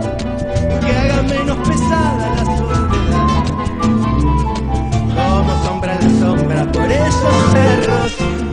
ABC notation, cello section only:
X:1
M:3/4
L:1/8
Q:1/4=134
K:Gmix
V:1 name="Cello section" clef=bass
B,,2 B,,2 B,,2 | [K:Am] D,,2 D,,2 D,,2 | E,,2 E,,2 E,,2 | C,,2 C,,2 D,,2 |
E,,2 E,,2 E,,2 | A,, A,, A,, A,, A,, A,, |]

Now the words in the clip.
que haga menos pesada la soledad. Como sombra la sombra por esos cerros,